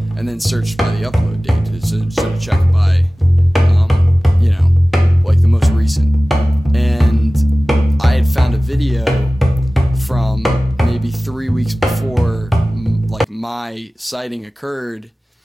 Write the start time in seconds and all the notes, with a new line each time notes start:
Already playing: A1
0.11 cajon slap
0.28 cajon slap
0.45 A1, cajon slap
0.62 cajon slap
0.79 A1, cajon slap
0.97 cajon slap
1.14 A1, cajon bass
1.31 cajon slap
1.49 A1, cajon bass
1.66 cajon slap
1.83 A1, cajon slap
2.01 cajon slap
2.17 A1, cajon slap
2.35 cajon slap
2.52 F1, cajon bass
2.69 cajon slap
2.86 cajon slap
3.04 cajon slap
3.21 F1, cajon slap
3.38 cajon slap
3.55 F1, cajon slap
3.73 cajon slap
3.90 F1, cajon bass
4.07 cajon slap
4.25 F1, cajon bass
4.42 cajon slap
4.58 F1, cajon slap
4.76 cajon slap
4.93 F1, cajon slap
5.11 cajon slap
5.27 F1, cajon slap
5.45 cajon slap
5.62 D2, cajon bass
5.79 cajon slap
5.96 D2, cajon slap
6.14 cajon slap
6.31 D2, cajon slap
6.48 cajon slap
6.65 D2, cajon slap
6.83 cajon slap
7.00 D2, cajon bass
7.17 cajon slap
7.34 D2, cajon slap
7.52 cajon slap
7.69 D2, cajon slap
7.86 cajon slap
8.04 D2, cajon bass
8.21 cajon slap
8.38 C2, cajon bass
8.55 cajon slap
8.73 C2, cajon slap
8.90 cajon slap
9.07 C2, cajon slap
9.24 cajon slap
9.41 C2, cajon bass
9.59 cajon slap
9.76 C2, cajon bass
9.94 cajon slap
10.10 C2, cajon slap
10.28 cajon slap
10.45 C2, cajon slap
10.62 cajon slap
10.79 A1, cajon bass
10.97 cajon slap
11.14 cajon slap
11.31 cajon slap
11.48 A1, cajon slap
11.66 cajon slap
11.83 A1, cajon slap
12.00 cajon slap
12.17 A1, cajon bass
12.34 cajon slap
12.52 A1, cajon bass
12.69 cajon slap
12.86 A1, cajon slap
13.03 cajon slap
13.20 A1, cajon slap